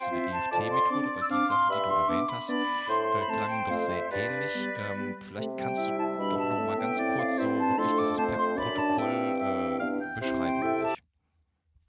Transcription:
Already playing: oboe C5
0.03 flute F5
0.11 french horn C4, clarinet F4, flute E5
0.32 flute A5
0.51 bassoon F2, oboe D5, flute A5
0.71 flute C6
0.90 french horn C4, clarinet D4, flute D6
1.21 flute E6
1.29 french horn C4, clarinet D4, oboe F5, flute D6
1.50 flute C6
1.69 bassoon G2, oboe E5, flute B5
1.90 flute C6
2.09 french horn B3, clarinet D4, flute D6
2.29 flute B5
2.49 french horn B3, clarinet D4, oboe D5, flute B5
2.88 bassoon A2, oboe C5, flute C6
3.20 flute B5
3.29 french horn A3, clarinet C4, flute A5
3.49 flute G5
3.69 bassoon F2, french horn A3, clarinet C4, flute F5
3.90 flute E5
4.11 bassoon G2, oboe B4, flute D5
4.54 french horn G3, clarinet B3
4.96 french horn G3, clarinet B3
5.38 bassoon C3, french horn A3, clarinet C4
5.58 french horn G3, flute G5
5.78 clarinet E4, oboe E5
5.98 clarinet E4, flute A5
6.18 bassoon B2, french horn G3, clarinet D4, flute B5
6.38 flute A5
6.58 bassoon A2, french horn A3, clarinet C4
6.78 french horn B3, flute G5
6.98 french horn C4, clarinet E4, oboe D5
7.18 french horn C4, flute F5
7.38 bassoon G2, clarinet E4, oboe C5, flute E5
7.59 flute A5
7.77 bassoon F2, french horn A3, clarinet D4, oboe A4, flute C6
7.98 flute D6
8.17 french horn A3, clarinet C4, oboe C5, flute A5
8.38 flute C6
8.57 bassoon F#2, french horn D4, clarinet D4, oboe D5, flute B5
8.78 flute A5
8.97 bassoon G2, french horn C4, clarinet E4, oboe E5, flute G5
9.40 oboe E5
9.80 bassoon G2, french horn B3, clarinet D4, oboe F5
10.01 oboe G5
10.21 bassoon C3, french horn C4, clarinet E4, oboe C5
10.42 flute G5
10.62 french horn E4, clarinet A4, oboe E5
10.83 clarinet G4, flute A5

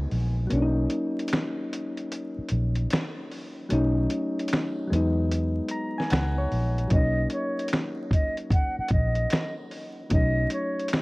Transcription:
Already playing: synth keys F#3 G#3 B3 D#4
0.11 fingered electric bass A#1, open hi-hat
0.47 synth keys F#3 A#3, closed hi-hat
0.52 fingered electric bass B1, synth keys C#4 D4
0.62 synth keys D#4
0.90 closed hi-hat
1.19 closed hi-hat
1.28 closed hi-hat
1.33 finger snap, snare
1.73 closed hi-hat
1.97 closed hi-hat
2.12 closed hi-hat
2.39 muted fingered electric bass stroke
2.49 fingered electric bass A#1, closed hi-hat
2.76 closed hi-hat
2.90 finger snap, snare, closed hi-hat
3.31 open hi-hat
3.69 fingered electric bass B1, synth keys F#3 A3 C#4, closed hi-hat
3.73 synth keys D#4
4.10 closed hi-hat
4.39 closed hi-hat
4.48 closed hi-hat
4.53 finger snap, snare
4.87 synth keys F#3 G#3
4.92 fingered electric bass E2, synth keys B3 D#4, closed hi-hat
5.32 closed hi-hat
5.68 synth keys A#5, closed hi-hat
5.98 synth keys G#5, snare
6.10 fingered electric bass C#2, synth keys F#5, finger snap, snare, closed hi-hat
6.38 synth keys C#5
6.52 fingered electric bass A#1, open hi-hat
6.78 closed hi-hat
6.88 synth keys F#3 A#3, kick, closed hi-hat
6.92 fingered electric bass B1, synth keys C#4 D#4, flute D#5
7.30 flute C#5, closed hi-hat
7.59 closed hi-hat
7.68 closed hi-hat
7.73 finger snap, snare
8.11 flute D#5, kick, closed hi-hat
8.37 closed hi-hat
8.50 flute F#5, kick, closed hi-hat
8.79 flute F#5, muted fingered electric bass stroke
8.88 fingered electric bass A#1, kick, closed hi-hat
8.93 flute D#5
9.15 closed hi-hat
9.30 finger snap, snare, closed hi-hat
9.71 open hi-hat
10.09 fingered electric bass B1, synth keys F#3 A3 C#4, flute D#5, kick, closed hi-hat
10.14 synth keys D#4
10.50 flute C#5, closed hi-hat
10.79 closed hi-hat
10.88 closed hi-hat
10.93 finger snap, snare

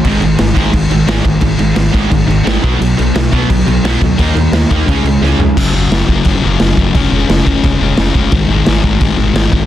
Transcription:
0.05 fm bass G#1, distorted electric guitar G#2 D#3 G#3, kick, crash
0.22 fm bass G#1, distorted electric guitar G#2 D#3, crash
0.39 fm bass G#1, distorted electric guitar G#2 D#3, snare, crash
0.56 fm bass G#1, distorted electric guitar G#2 D#3 G#3, kick, crash
0.73 fm bass G#1, distorted electric guitar G#2 D#3, kick, crash
0.90 fm bass G#1, distorted electric guitar G#2 D#3, crash
1.06 fm bass G#1, distorted electric guitar G#2 D#3 G#3, snare, crash
1.23 fm bass G#1, distorted electric guitar G#2 D#3, kick, crash
1.41 fm bass G#1, distorted electric guitar G#2 D#3, kick, crash
1.58 fm bass G#1, distorted electric guitar G#2 D#3, crash
1.76 fm bass G#1, distorted electric guitar G#2 D#3, snare, crash
1.93 fm bass G#1, distorted electric guitar G#2 D#3 G#3, kick, crash
2.10 fm bass G#1, distorted electric guitar G#2 D#3, kick, crash
2.27 fm bass G#1, distorted electric guitar G#2 D#3, crash
2.44 fm bass G#1, distorted electric guitar G#2 D#3 G#3, snare, crash
2.62 fm bass B1, distorted electric guitar B2 F#3 B3, kick, crash
2.79 fm bass B1, distorted electric guitar B2 F#3, crash
2.97 fm bass B1, distorted electric guitar B2 F#3, crash
3.15 fm bass B1, distorted electric guitar B2 F#3, snare, crash
3.32 fm bass B1, distorted electric guitar B2 F#3 B3, kick, crash
3.49 fm bass B1, distorted electric guitar B2 F#3, kick, crash
3.67 fm bass B1, distorted electric guitar B2 F#3, crash
3.84 fm bass B1, distorted electric guitar B2 F#3 B3, snare, crash
4.01 fm bass D2, distorted electric guitar B2 F#3, kick, crash
4.17 fm bass D#2, distorted electric guitar D#3 A#3 D#4, kick, crash
4.35 fm bass D#2, distorted electric guitar D#3 A#3, crash
4.52 fm bass D#2, distorted electric guitar D#3 A#3, snare, crash
4.70 fm bass D#2, distorted electric guitar D#3 A#3 D#4, kick, crash
4.86 fm bass C#2, distorted electric guitar C#3 G#3 C#4, kick, crash
5.03 fm bass C#2, distorted electric guitar C#3 G#3, crash
5.21 fm bass C#2, distorted electric guitar C#3 G#3 C#4, snare
5.38 fm bass C#2, distorted electric guitar C#3 G#3, floor tom
5.56 fm bass F#1, distorted electric guitar F#2 C#3 F#3, kick, crash
5.72 fm bass F#1, distorted electric guitar F#2 C#3 F#3
5.90 fm bass F#1, distorted electric guitar F#2 C#3 F#3, snare, crash
6.08 fm bass F#1, distorted electric guitar F#2 C#3 F#3, kick
6.25 fm bass F#1, distorted electric guitar F#2 C#3 F#3, kick, crash
6.44 fm bass F#1, distorted electric guitar F#2 C#3 F#3
6.59 fm bass F#1, distorted electric guitar F#2 C#3 F#3, snare, crash
6.77 fm bass F#1, distorted electric guitar F#2 C#3 F#3, kick
6.95 fm bass F1, distorted electric guitar C#3 G#3 C#4, kick, crash
7.11 fm bass F1, distorted electric guitar C#3 G#3 C#4
7.29 fm bass F1, distorted electric guitar C#3 G#3 C#4, snare, crash
7.46 fm bass F1, distorted electric guitar C#3 G#3 C#4, kick
7.64 fm bass F1, distorted electric guitar C#3 G#3 C#4, kick, crash
7.80 fm bass F1, distorted electric guitar C#3 G#3 C#4
7.97 fm bass F1, distorted electric guitar C#3 G#3 C#4, snare, crash
8.15 fm bass F1, distorted electric guitar C#3 G#3 C#4, kick
8.32 fm bass G#1, distorted electric guitar G#2 D#3 G#3, kick, crash
8.49 fm bass G#1, distorted electric guitar G#2 D#3 G#3
8.66 fm bass G#1, distorted electric guitar G#2 D#3 G#3, snare, crash
8.84 fm bass G#1, distorted electric guitar G#2 D#3 G#3, kick
9.00 fm bass G#1, distorted electric guitar G#2 D#3 G#3, kick, crash
9.17 fm bass G#1, distorted electric guitar G#2 D#3 G#3
9.34 fm bass G#1, distorted electric guitar G#2 D#3 G#3, snare, crash
9.52 fm bass G#1, distorted electric guitar G#2 D#3 G#3, kick

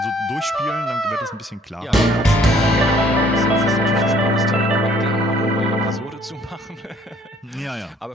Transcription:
Already playing: harmonica G5
0.40 harmonica E5
0.56 harmonica D5
0.70 harmonica E5
0.86 harmonica E5
1.93 fingered electric bass A#1, tonewheel organ G#3 C4 D4 F4 A#4, electric slide guitar D5, kick, snare, closed hi-hat
2.25 fingered electric bass G#1, overdriven electric guitar A#2 G#3 D4 F4, kick, closed hi-hat
2.42 fingered electric bass A1, overdriven electric guitar A2 G3 C4 E4, tonewheel organ A3 C4 E4 G4 B4, kick, crash
2.81 electric slide guitar D5
2.98 electric slide guitar E5
3.17 electric slide guitar D5
3.33 electric slide guitar D5
3.50 electric slide guitar E5
3.68 electric slide guitar D5
3.85 electric slide guitar D5
4.02 electric slide guitar E5
4.19 electric slide guitar D5
4.36 electric slide guitar D5
4.54 electric slide guitar E5
4.71 electric slide guitar D5
4.88 electric slide guitar A4

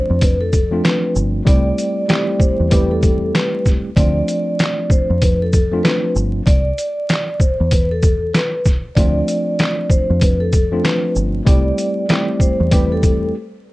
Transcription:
Already playing: tine electric piano F3 A3 C4 D4 F4, vibraphone C5
0.10 fingered electric bass F2
0.21 vibraphone B4, kick, closed hi-hat
0.41 vibraphone A4
0.53 vibraphone A4, kick, closed hi-hat, shaker
0.72 tine electric piano F3 A3 C4 D4 F4
0.84 vibraphone B4, snare, clap, closed hi-hat
1.16 fingered electric bass G1, shaker
1.45 fingered electric bass C2, tine electric piano G3 A3 C4 E4 G4, vibraphone D5, kick, closed hi-hat
1.78 closed hi-hat, shaker
2.08 tine electric piano G3 A3 C4 E4 G4, snare, clap, closed hi-hat
2.40 vibraphone C5, kick, shaker
2.60 fingered electric bass E2
2.70 tine electric piano G3 A3 C4 E4 G4, vibraphone B4, kick, closed hi-hat
2.91 vibraphone A4
3.01 vibraphone A4, kick, closed hi-hat, shaker
3.35 vibraphone B4, snare, clap, closed hi-hat
3.66 kick, snare, shaker
3.96 fingered electric bass D2, tine electric piano F3 A3 C4 D4 F4, vibraphone D5, kick, closed hi-hat
4.28 closed hi-hat, shaker
4.59 snare, clap, closed hi-hat
4.90 vibraphone C5, kick, shaker
5.10 fingered electric bass F2
5.22 vibraphone B4, kick, closed hi-hat
5.42 vibraphone A4
5.53 vibraphone A4, kick, closed hi-hat, shaker
5.72 tine electric piano F3 A3 C4 D4 F4
5.83 vibraphone B4, snare, clap, closed hi-hat
6.16 fingered electric bass G1, shaker
6.46 fingered electric bass C2, vibraphone D5, kick, closed hi-hat
6.78 closed hi-hat, shaker
7.09 snare, clap, closed hi-hat
7.40 vibraphone C5, kick, shaker
7.60 fingered electric bass E2
7.71 vibraphone B4, kick, closed hi-hat
7.91 vibraphone A4
8.03 vibraphone A4, kick, closed hi-hat, shaker
8.34 vibraphone B4, snare, clap, closed hi-hat
8.65 kick, snare, shaker
8.95 fingered electric bass D2, tine electric piano F3 A3 C4 D4, vibraphone D5, kick, closed hi-hat
8.99 tine electric piano F4
9.28 closed hi-hat, shaker
9.59 snare, clap, closed hi-hat
9.90 vibraphone C5, kick, shaker
10.10 fingered electric bass F2
10.21 vibraphone B4, kick, closed hi-hat
10.40 vibraphone A4
10.53 vibraphone A4, kick, closed hi-hat, shaker
10.72 tine electric piano F3 A3 C4 D4 F4
10.84 vibraphone B4, snare, clap, closed hi-hat
11.16 fingered electric bass G1, shaker
11.45 fingered electric bass C2, tine electric piano G3 A3 C4 E4 G4, vibraphone D5, kick, closed hi-hat
11.78 closed hi-hat, shaker
12.09 tine electric piano G3 A3 C4 E4 G4, snare, clap, closed hi-hat
12.40 vibraphone C5, kick, shaker
12.60 fingered electric bass E2
12.71 tine electric piano G3 A3 C4 E4 G4, vibraphone B4, kick, closed hi-hat
12.92 vibraphone A4
13.02 vibraphone A4, kick, closed hi-hat, shaker

